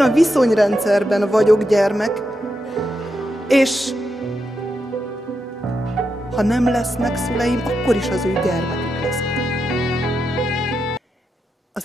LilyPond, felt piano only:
\new Staff \with { instrumentName = "Felt piano" } { \time 4/4 \key b \minor \tempo 4 = 88 << { d''4 cis''4 b'4 a'4 | a'4 g'2~ g'8 r8 | r8 fis''4 e''8 d''2 | cis''4 r2. | } \\ { d,8 a'8 b'8 b8 d,8 a'8 b'8 b8 | e,8 g'8 b'8 b8 b,8 g'8 b'8 b8 | b,,8 a'8 b'8 b8 fis,8 a'8 b'8 b8 | e,8 gis'8 b'8 b8 b,8 gis'8 b'8 b8 | } >> }